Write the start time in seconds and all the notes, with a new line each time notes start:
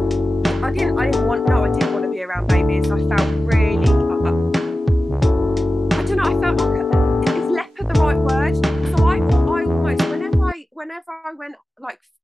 Already playing: F#1 C#4 E4 F#4 A4
0.11 closed hi-hat
0.45 snare, closed hi-hat
0.78 C#4 E4 F#4 A4, closed hi-hat
0.99 A1
1.11 G1 B3 D4 G4 A4, closed hi-hat
1.33 A1
1.46 A1 B3 D4 G4 A4, kick
1.81 snare, closed hi-hat
2.35 A1
2.48 D2 A3 D4 E4 A4, kick, closed hi-hat
2.84 closed hi-hat
3.18 snare, closed hi-hat
3.51 A3 D4 E4 A4, kick, closed hi-hat
3.72 E2
3.84 C#2 B3 C#4 E4 G#4, kick, closed hi-hat
4.06 E2
4.20 E2
4.54 snare, closed hi-hat
4.87 kick
5.08 C#2
5.21 F#1 C#4 E4 F#4 A4, kick, closed hi-hat
5.57 closed hi-hat
5.91 snare, closed hi-hat
6.23 C#4 E4 F#4 A4, closed hi-hat
6.44 A1
6.56 G1 B3 D4 G4 A4, closed hi-hat
6.78 A1
6.91 A1 B3 D4 G4 A4, kick
7.27 snare, closed hi-hat
7.81 A1
7.93 D2 A3 D4 E4 A4, kick, closed hi-hat
8.29 closed hi-hat
8.64 snare, closed hi-hat
8.83 snare
8.96 A3 D4 E4 A4, kick, closed hi-hat
9.17 E2
9.29 C#2 B3 C#4 E4 G#4, kick, closed hi-hat
9.51 E2
9.66 E2
9.99 snare, closed hi-hat
10.33 kick